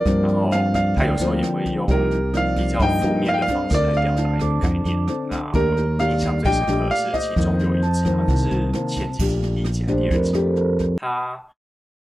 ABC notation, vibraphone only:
X:1
M:4/4
L:1/8
Q:1/4=131
K:Fmix
V:1 name="Vibraphone"
d z3 g4 | z8 | z2 a d'4 z | z4 d'4 |
z2 a4 z2 | [K:Bb] z3 c B A3 |]